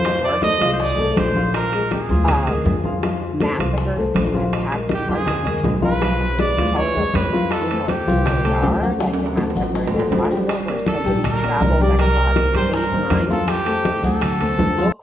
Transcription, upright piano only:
\new Staff \with { instrumentName = "Upright piano" } { \time 4/4 \key bes \major \tempo 4 = 161 <f f' f''>4 <a a' c''>8 <f f' f''>4 <a a' c''>4 <f f' f''>8~ | <f f' f''>8 <aes aes' bes'>4 <f f' f''>4 <aes aes' bes'>4 <f f' f''>8 | <f f' f''>4 <a a' c''>8 <f f' f''>4 <a a' c''>4 <f f' f''>8~ | <f f' f''>8 <aes aes' bes'>4 <f f' f''>4 <aes aes' bes'>4 <f f' f''>8 |
<f f' f''>4 <gis gis' b'>8 <f f' f''>4 <gis gis' b'>4 <f f' f''>8~ | <f f' f''>8 <a a' c''>4 <f f' f''>4 <a a' c''>4 <ges ges' ges''>8 | <fis fis' fis''>4 <a a' c''>8 <fis fis' fis''>4 <a a' c''>4 <g g' g''>8~ | <g g' g''>8 <bes bes' d''>4 <g g' g''>4 <bes bes' d''>4 <g g' g''>8 |
<g g' g''>4 <bes bes' c''>8 <g g' g''>4 <bes bes' c''>4 <f f' f''>8~ | <f f' f''>8 <a a' c''>4 <fis fis' fis''>4 <a a' c''>4 <f f' f''>8 | }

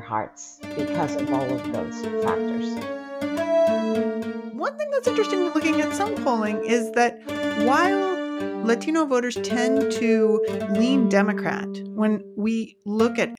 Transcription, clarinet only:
\new Staff \with { instrumentName = "Clarinet" } { \time 4/4 \tempo 4 = 108 r4 d'4 d'4 bes8 a8 | bes4 cis'8. d'16 e'4 bes8 bes8 | r4 d'4 d'4 bes8 a8 | r4 d'4 d'4 g8. r16 |
r1 | r1 | }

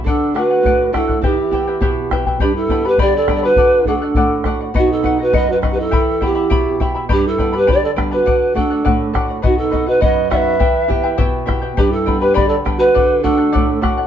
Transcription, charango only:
\new Staff \with { instrumentName = "Charango" } { \time 2/4 \key e \minor \tempo 4 = 102 <a' d'' fis''>8 <a' d'' fis''>16 <d'' fis''>16 <a' d'' fis''>8 <a' d'' fis''>16 <d'' fis''>16 | <e' g' b' e'' g''>8 <e' b' e'' g''>16 <e' b' g''>16 <e' g' b' e'' g''>8 <e' b' e'' g''>16 <e' b' g''>16 | <g' b' d'' g'' b''>8 <b' d'' g'' b''>16 <b' d'' b''>16 <g' b' d'' g'' b''>8 <b' d'' g'' b''>16 <b' d'' b''>16 | <a' d'' fis''>8 <a' d'' fis''>16 <d'' fis''>16 <a' d'' fis''>8 <a' d'' fis''>16 <d'' fis''>16 |
<b' dis'' fis''>8 <b' dis'' fis''>16 <dis'' fis''>16 <b' dis'' fis''>8 <b' dis'' fis''>16 <dis'' fis''>16 | <e' g' e'' g'' b''>8 <e' e'' g'' b''>16 <e' e'' b''>16 <e' g' e'' g'' b''>8 <e' e'' g'' b''>16 <e' e'' b''>16 | <g' b' d'' g'' b''>8 <b' d'' g'' b''>16 <b' d'' b''>16 <g' b' d'' g'' b''>8 <b' d'' g'' b''>16 <b' d'' b''>16 | <a' d'' fis''>8 <a' d'' fis''>16 <d'' fis''>16 <a' d'' fis''>8 <a' d'' fis''>16 <d'' fis''>16 |
<b' dis'' fis''>8 <b' dis'' fis''>16 <dis'' fis''>16 <b' dis'' fis''>8 <b' dis'' fis''>16 <dis'' fis''>16 | <e' g' b' e'' g''>8 <e' b' e'' g''>16 <e' b' g''>16 <e' g' b' e'' g''>8 <e' b' e'' g''>16 <e' b' g''>16 | <g' b' d'' g'' b''>8 <b' d'' g'' b''>16 <b' d'' b''>16 <g' b' d'' g'' b''>8 <b' d'' g'' b''>16 <b' d'' b''>16 | <a' d'' fis''>8 <a' d'' fis''>16 <d'' fis''>16 <a' d'' fis''>8 <a' d'' fis''>16 <d'' fis''>16 | }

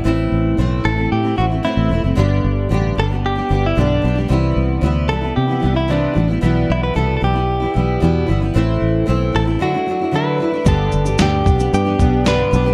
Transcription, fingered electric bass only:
\new Staff \with { instrumentName = "Fingered electric bass" } { \clef bass \time 4/4 \key g \major \tempo 4 = 113 a,,8 a,,8 b,,8 a,,8 a,8 a,,8 r16 a,,16 e,,16 fis,,16 | g,,8 g,,8 a,,8 g,,4 g,,8 b,,8 b,,8 | c,8 c,8 d,8 c,8 c8 c,4 a,,8 | b,,8 b,,8 c,8 b,,4 b,,8 e,8 g,,8 |
a,,8 a,,8 b,,8 a,,8 r2 | g,,8 g,,8 d,8 b,,8 g,8 b,,4 b,,8 | }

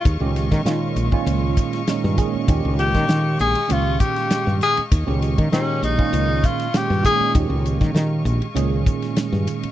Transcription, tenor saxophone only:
\new Staff \with { instrumentName = "Tenor saxophone" } { \time 4/4 \key ees \mixolydian \tempo 4 = 99 r1 | r8 g'4 aes'8 f'8 g'4 aes'8 | r4 des'8 ees'4 f'8 g'8 aes'8 | r1 | }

